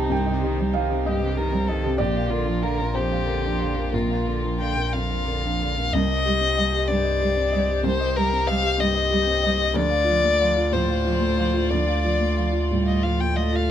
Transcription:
Already playing: felt piano C2 G2 C4 G4 D#5 F5 G5 A5, sub bass C2, cello C3, string section G3 G4 C5, violin D#4
0.10 felt piano C2 G5, cello G2
0.26 cello C3, felt piano D#5
0.41 cello D#3, felt piano G4
0.57 cello G3, felt piano C4
0.73 cello D#3, felt piano D#5 F5
0.89 cello C3, felt piano G4
1.05 felt piano G2 D#5, cello G2, violin G4
1.19 cello C3, felt piano D#5
1.35 cello D#3, felt piano G4, violin A#4
1.52 cello G3, felt piano C4
1.68 cello D#3, violin A4, felt piano D#5
1.84 cello C3, felt piano G4
1.98 sub bass A#1, felt piano A#1 D5, cello F2, string section A#3 F4 A#4, violin G4
2.15 cello A#2, felt piano F5
2.29 cello D3, violin F4, felt piano A#4
2.45 cello F3, felt piano D4
2.62 cello D3, violin A#4, felt piano F5
2.78 cello A#2, felt piano A#4
2.94 felt piano F2 C5, cello F2, violin G4
3.11 cello A#2, felt piano F5
3.25 cello D3, felt piano A#4
3.42 cello F3, felt piano D4
3.60 cello D3, felt piano F5
3.77 cello A#2, felt piano A#4
3.92 felt piano A#1 A#4, cello F2, violin F4
4.10 cello A#2, felt piano F5
4.27 cello D3
4.43 cello F3, felt piano D4
4.59 cello D3, felt piano F5, violin G5
4.76 cello A#2, felt piano A#4
4.93 felt piano F2, cello F2, violin F5
5.10 cello A#2, felt piano F5
5.27 cello D3, felt piano A#4
5.42 cello F3, felt piano D4
5.61 cello D3, felt piano F5
5.77 cello A#2, felt piano A#4
5.93 sub bass C2, felt piano C2, string section G3 G4 C5, cello G3, violin D#5
6.09 felt piano D#5
6.25 cello G3, felt piano G4
6.41 felt piano C4
6.57 cello G3, felt piano D#5
6.73 felt piano G4
6.88 felt piano G2, cello G3, violin D5
7.04 felt piano D#5
7.19 cello G3, felt piano G4
7.36 felt piano C4
7.52 cello G3, felt piano D#5
7.68 felt piano G4
7.83 felt piano C2, cello G3, violin C5
8.00 felt piano D#5
8.16 cello G3, felt piano G4, violin A#4
8.33 felt piano C4
8.47 cello G3, felt piano D#5, violin F5
8.63 felt piano G4
8.78 felt piano G2, cello G3, violin D#5
8.94 felt piano D#5
9.11 cello G3, felt piano G4
9.26 felt piano C4
9.43 cello G3, felt piano D#5
9.58 felt piano G4
9.74 felt piano D2, sub bass D2, cello F3, string section A3 F4 D5, violin D5
9.89 felt piano F5
10.04 felt piano F4
10.09 cello F3
10.22 felt piano A3
10.39 cello F3, felt piano F5
10.56 felt piano F4
10.72 felt piano A2, cello F3, violin C5
10.88 felt piano F5
11.05 cello F3, felt piano F4
11.20 felt piano A3
11.38 cello F3, felt piano F5
11.53 felt piano F4
11.69 felt piano D2, cello F3, violin D5
11.87 felt piano F5
12.04 cello F3, felt piano F4
12.20 felt piano A3
12.37 cello F3, felt piano F5
12.52 felt piano F4
12.70 felt piano A2, cello G3
12.86 violin D#5, felt piano F5
13.03 cello F3, felt piano F4, violin F5
13.20 felt piano A3, violin G5
13.36 cello A3, violin D#5, felt piano F5
13.53 felt piano F4, violin F5

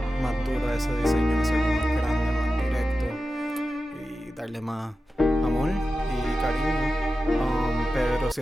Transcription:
Already playing: sub bass F1, clean electric guitar F2 D#3 A3 D#4, upright piano D#3 A3 D#4 F4 G4, string section C5 F5 A5 D6
0.02 cello C4, clean electric guitar F4
0.54 cello D4
1.03 sub bass A#1, upright piano A#2 A#3 D#4 G4, clean electric guitar A#2, cello D#4, string section A#4 D#5 G5 D#6
1.56 clean electric guitar D#4
1.81 sub bass C2
2.07 sub bass A#1, clean electric guitar A#3, cello D#4
2.58 cello C4, clean electric guitar G4
3.10 cello D4
5.18 sub bass D#1, upright piano D#3 A#3 D#4 G4, clean electric guitar D#3, violin section G4 G5, string section A#4 D#5 G5 D#6
5.47 clean electric guitar D#4
5.72 clean electric guitar G4
5.98 sub bass D1, clean electric guitar D#4
6.24 sub bass D#1, clean electric guitar A#3, cello D#4
6.50 clean electric guitar G4
6.76 clean electric guitar D#4
7.02 clean electric guitar G4
7.26 clean electric guitar D#3, upright piano A#3 D#4 F4, cello D#4, violin section A#4 A#5, string section D6
7.35 cello D4
7.43 cello D#4
7.54 clean electric guitar D#4
7.80 clean electric guitar G4
8.05 clean electric guitar D#4

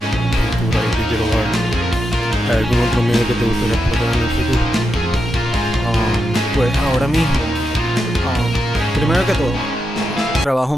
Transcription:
Already playing: picked electric bass G#2, distorted electric guitar G#3 D#4 G#4, lead electric guitar C#4
0.12 picked electric bass A#1, distorted electric guitar A#2 F3, kick
0.32 picked electric bass A#1, distorted electric guitar A#2 F3 A#3, kick, open hi-hat
0.52 picked electric bass A#1, distorted electric guitar A#2 F3, kick
0.71 picked electric bass A#1, distorted electric guitar A#2 F3 A#3, lead electric guitar C#4, kick, open hi-hat
0.92 picked electric bass D#2, distorted electric guitar D#3 A#3 D#4, lead electric guitar D#4, kick
1.14 open hi-hat
1.24 snare
1.32 picked electric bass A#1, distorted electric guitar A#2 F3 A#3, kick
1.49 picked electric bass A#1, distorted electric guitar A#2 F3, open hi-hat
1.54 lead electric guitar F4, snare
1.71 picked electric bass F2, distorted electric guitar F3 C4 F4, lead electric guitar G#4, kick
1.82 lead electric guitar A#4
1.91 picked electric bass A#1, distorted electric guitar A#2 F3, lead electric guitar F4, kick, open hi-hat
2.11 picked electric bass A#2, distorted electric guitar A#3 F4 A#4, lead electric guitar F4, kick
2.31 picked electric bass G#2, distorted electric guitar G#3 D#4 G#4, lead electric guitar D#4, kick, open hi-hat
2.52 picked electric bass A#1, distorted electric guitar A#2 F3, kick
2.63 lead electric guitar C#4
2.72 picked electric bass A#1, distorted electric guitar A#2 F3 A#3, lead electric guitar F4, kick, open hi-hat
2.84 snare
2.91 picked electric bass A#1, distorted electric guitar A#2 F3, lead electric guitar C#4, kick
3.10 picked electric bass G#1, distorted electric guitar G#2 D#3 G#3, lead electric guitar D#4, snare, open hi-hat
3.53 open hi-hat
3.73 picked electric bass E2, distorted electric guitar E3 B3 E4, kick
3.93 picked electric bass A#1, distorted electric guitar A#2 F3 A#3, lead electric guitar C#4, kick, open hi-hat
4.13 picked electric bass D#2, distorted electric guitar D#3 A#3 D#4, lead electric guitar D#4, kick
4.33 open hi-hat
4.53 picked electric bass A#1, distorted electric guitar A#2 F3 A#3, kick
4.73 picked electric bass A#1, distorted electric guitar A#2 F3, lead electric guitar F4, snare, open hi-hat
4.93 picked electric bass F2, distorted electric guitar F3 C4 F4, lead electric guitar G#4, kick
5.13 picked electric bass A#1, distorted electric guitar A#2 F3, lead electric guitar A#4, kick, open hi-hat
5.33 picked electric bass A#2, distorted electric guitar A#3 F4 A#4, lead electric guitar F4, kick
5.53 picked electric bass G#2, distorted electric guitar G#3 D#4 G#4, lead electric guitar F4, kick, open hi-hat
5.74 picked electric bass A#1, distorted electric guitar A#2 F3, lead electric guitar F4, kick
5.94 picked electric bass A#1, distorted electric guitar A#2 F3 A#3, kick, open hi-hat
6.14 picked electric bass A#1, distorted electric guitar A#2 F3, kick
6.32 picked electric bass G#2, distorted electric guitar G#3 D#4 G#4, snare, open hi-hat
6.36 lead electric guitar C#4
6.54 picked electric bass A#1, distorted electric guitar A#2 F3, kick
6.74 picked electric bass A#1, distorted electric guitar A#2 F3 A#3, kick, open hi-hat
6.93 picked electric bass A#1, distorted electric guitar A#2 F3, kick
7.14 picked electric bass A#1, distorted electric guitar A#2 F3 A#3, lead electric guitar C#4, kick, open hi-hat
7.34 picked electric bass D#2, distorted electric guitar D#3 A#3 D#4, kick
7.39 lead electric guitar D#4
7.55 open hi-hat
7.74 picked electric bass A#1, distorted electric guitar A#2 F3 A#3, kick
7.79 lead electric guitar F4
7.92 picked electric bass A#1, distorted electric guitar A#2 F3, open hi-hat
7.97 snare
8.15 picked electric bass F2, distorted electric guitar F3 C4 F4, lead electric guitar G#4, kick
8.34 picked electric bass A#1, distorted electric guitar A#2 F3, kick, open hi-hat
8.39 lead electric guitar A#4
8.54 picked electric bass A#2, distorted electric guitar A#3 F4 A#4, kick
8.74 picked electric bass G#2, distorted electric guitar G#3 D#4 G#4, kick, open hi-hat
8.80 lead electric guitar C#4
8.94 picked electric bass A#1, distorted electric guitar A#2 F3, lead electric guitar C#4, kick
9.14 picked electric bass A#1, distorted electric guitar A#2 F3 A#3, kick, open hi-hat
9.27 snare
9.34 picked electric bass A#1, distorted electric guitar A#2 F3, kick
9.55 distorted electric guitar G#2 D#3 G#3
9.96 snare
10.16 distorted electric guitar E3 B3 E4, lead electric guitar F5, snare
10.35 picked electric bass F#1, distorted electric guitar F#2 C#3 F#3 A#3 C#4, lead electric guitar G#5, kick, crash

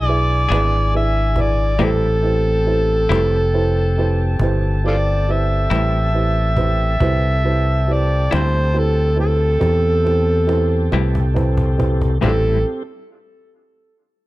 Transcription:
Already playing: fingered electric bass B1, tonewheel organ D4 E4 G#4, horn section D5 G#5, harmonica E5
0.06 upright piano E4 G#4 B4 E5, harmonica D5, cajon slap
0.49 fingered electric bass G#1, clean electric guitar E3 B3 D4 G#4, upright piano E4, cajon slap
0.53 upright piano G#4 B4 D5
0.94 upright piano E4 G#4 B4 D5, harmonica E5
1.35 upright piano E4 G#4 B4 D5, cajon bass
1.41 harmonica D5
1.79 fingered electric bass A1, clean electric guitar A2 G3 C4 E4, tonewheel organ C4 G4 A4, horn section C4 G5 A5, upright piano E4 G4 B4 C5, cajon bass
1.84 harmonica A4
2.22 upright piano E4 G4 B4 C5
2.66 upright piano E4 G4 B4 C5, cajon slap
3.09 fingered electric bass F1, clean electric guitar A2 G3 C4 E4, upright piano E4 G4 B4 C5, cajon slap
3.54 upright piano E4 G4 B4 C5
3.97 upright piano E4 G4 B4 C5, cajon slap
4.39 fingered electric bass G1, upright piano E4 G4 B4 C5, cajon bass
4.84 upright piano E4 G4 B4 C5, harmonica F4 A4 D5
5.26 upright piano E4 G4 B4, cajon slap
5.30 upright piano C5, harmonica E5
5.70 fingered electric bass A1, clean electric guitar A2 G3 C4 E4, upright piano E4 G4 B4 C5, cajon slap
6.14 upright piano E4 G4 B4 C5
6.57 upright piano E4 G4 B4 C5, cajon bass
7.00 fingered electric bass C2, tonewheel organ C4 G4 A4, upright piano E4 G4 B4 C5, cajon bass
7.45 upright piano E4 G4 B4 C5
7.87 upright piano E4 G4 B4 C5, cajon slap
7.93 harmonica D5
8.30 fingered electric bass D2, clean electric guitar A2 G3 C4 E4, upright piano E4 G4 C5 B5, harmonica C5, cajon slap
8.73 upright piano E4 G4 B4 C5
8.78 harmonica A4
9.16 upright piano E4 G4 B4 C5, cajon slap
9.20 harmonica A4
9.60 fingered electric bass E2, upright piano E4 G4 B4 C5, cajon bass, cajon slap
10.04 upright piano E4 G4 B4 C5, cajon slap
10.47 upright piano E4 G4 B4 C5, cajon slap
10.92 fingered electric bass C2, clean electric guitar A2 G3 C4 E4, upright piano E4 G4 B4 C5, cajon slap
11.15 cajon bass
11.34 upright piano E4 G4 B4 C5, cajon bass
11.57 cajon bass
11.78 upright piano E4 G4 B4 C5, cajon bass
12.01 cajon bass
12.21 fingered electric bass A1, clean electric guitar A2 G3 C4 E4, horn section C4 G4 A4, tonewheel organ C4 G4 A4, harmonica D4 F4 A4, upright piano E4 G4 B4 C5, cajon bass

